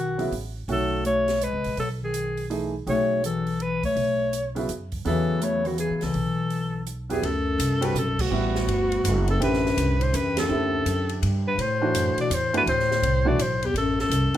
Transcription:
Already playing: B1 D#3 F#4
0.18 C#3 F#3 B3 E4, open hi-hat
0.32 A1, open hi-hat
0.68 B1 D#3 F#3 A3 C#4 F#4, open hi-hat
0.72 A4
1.05 A3 C#5, closed hi-hat
1.28 snare, open hi-hat
1.41 G#3 B4, closed hi-hat
1.53 C#2
1.64 A#1, open hi-hat
1.77 B1 F#3 A4, open hi-hat
2.01 D#3 G#4
2.14 closed hi-hat
2.37 open hi-hat
2.50 E3 A3 D#4 G#4, open hi-hat
2.87 B1 D#3 A3 C#4 F#4 G#4 C#5, open hi-hat
3.24 E3 A4, closed hi-hat
3.47 open hi-hat
3.60 E3 B4, closed hi-hat
3.83 A3 C#5, kick, open hi-hat
3.96 B1, open hi-hat
4.33 closed hi-hat
4.55 C#3 F#3 B3 E4, open hi-hat
4.69 F#2, closed hi-hat
4.92 kick, open hi-hat
5.05 E2 C#3 E3 F#3 B3 E4 A4, open hi-hat
5.41 A3 C#5, closed hi-hat
5.65 D#3 F#4, open hi-hat
5.77 E3 G#4, closed hi-hat
5.91 A2 E3
5.96 G#4
6.01 C#2 E3 A4, snare, open hi-hat
6.14 B1, open hi-hat
6.50 open hi-hat
6.87 closed hi-hat
7.09 E2 F#3 B3 E4 G4 G#4, open hi-hat
7.22 D2 F#2 A4, ride
7.58 C2, hi-hat pedal, ride
7.81 G2 G3 C4 F#4 A4, ride
7.85 B4
7.95 B1 F#2, hi-hat pedal
7.99 A4
8.19 D2 F#4, kick, crash
8.31 A1 G3 B3 E4 F#4
8.55 snare
8.68 G1, ride
8.92 ride
9.04 F#1, hi-hat pedal, ride
9.27 F#2 A4, ride
9.40 A1 F#2 D3 C4 E4 G4, ride
9.44 B4
9.54 snare
9.66 snare
9.77 C2, hi-hat pedal, ride
9.99 A2 C5, ride
10.13 E2 F#2 B4, hi-hat pedal, ride
10.37 F#2 A4, snare, ride
10.49 D2 D3 C4 E4 G4
10.86 F#2, hi-hat pedal, ride
11.09 ride
11.22 G2, ride
11.46 G2 B4
11.58 A2 C5, ride
11.81 E3 A3 D4 F#4
11.94 F#2, hi-hat pedal, ride
12.17 B2, muted upright bass stroke, ride
12.21 D5
12.30 E2 A2, hi-hat pedal, ride
12.35 C5
12.53 G2 E3 A3 D4 F#4, ride
12.58 B4
12.66 D2 A2 C5, ride
12.79 snare
12.91 snare
13.02 C2, ride
13.25 B2 E3 A3 D4 F#4 D5
13.39 B1 A2 C5, hi-hat pedal, ride
13.63 E2 G4, ride
13.74 A1 F#2 A4, ride
13.99 F#2 A4, snare
14.10 C2, hi-hat pedal, ride
14.33 E3, muted upright bass stroke

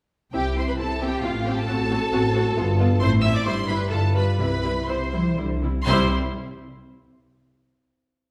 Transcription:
0.32 C2 C3 C4 E4 G4 G5
0.56 C4 E4 C5 C6
0.68 B4 B5
0.78 C2 C3 C4 E4 A4 A5
1.01 C4 E4 G4 G5
1.24 A1 A2 C4 F4 F5
1.46 C4 F4 G4 G5
1.58 A4 A5
1.69 A1 A2 C4 F#4
1.91 C4 F#4
2.13 A1 A2 C4 F#4
2.35 C4 F#4
2.57 G1 G2 B3 F4
2.79 B3 F4
3.00 A1 A2 A3 C4 E4 C5 C6
3.22 C4 E4 E5 E6
3.34 D5 D6
3.45 G1 G2 G3 E4 C5 C6
3.67 G3 E4 B4 B5
3.90 G1 G2 G3 F4 A4 A5
4.14 G3 F4 B4 B5
4.38 C2 C3 G3 E4 B4 B5
4.63 G3 E4
4.87 C2 C3 G3 E4 C5 C6
5.13 F3 G3 E4
5.26 E3
5.37 C2 D3 G3 E4
5.62 C3 G3 E4
5.84 C2 C3 G3 E4 C5 C6

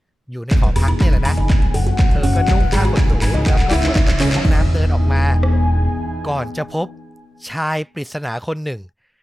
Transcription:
0.51 E3 B3 D#4 G#4 D#5, kick, clap, closed hi-hat, riser
0.64 B4, closed hi-hat
0.76 E1 G#4, closed hi-hat, open hi-hat, high woodblock
0.88 E4, snare, closed hi-hat, high woodblock
1.00 D#4 B5, kick, snare, clap, closed hi-hat
1.13 closed hi-hat
1.25 E1 G#5, closed hi-hat, open hi-hat, high woodblock
1.37 F#1 D#5, snare, closed hi-hat
1.49 A3 C#4 F#4 C#5, kick, clap, closed hi-hat
1.62 snare, closed hi-hat
1.74 F#1 A4 F#5, closed hi-hat, open hi-hat
1.86 F#4, snare, closed hi-hat
1.99 kick, snare, clap, closed hi-hat
2.11 closed hi-hat
2.23 F#1 C#4 F#5, closed hi-hat, open hi-hat
2.36 closed hi-hat
2.48 G#3 D#4 B4 D#5, kick, clap, closed hi-hat
2.60 B4, closed hi-hat
2.72 G#1 G#4 G#5, snare, clap, closed hi-hat, open hi-hat, high woodblock
2.85 F#4, closed hi-hat, high woodblock
2.97 D#4, kick, snare, clap, closed hi-hat
3.10 closed hi-hat
3.21 G#1 G#5, clap, closed hi-hat, open hi-hat, high woodblock
3.34 C#2 D#5, snare, closed hi-hat
3.46 C#3 C#4 E4 G#4 F#5, kick, clap, closed hi-hat
3.59 clap, closed hi-hat
3.71 C#2 E4 E5, clap, closed hi-hat, open hi-hat
3.83 D#4, snare, clap, closed hi-hat
3.96 kick, snare, clap, closed hi-hat
4.08 clap, closed hi-hat
4.20 C#2 C#4, clap, closed hi-hat, open hi-hat
4.32 snare, clap
4.45 E1 E3 B3 D#4 G#4 G#5, kick, crash, impact
5.43 cross-stick

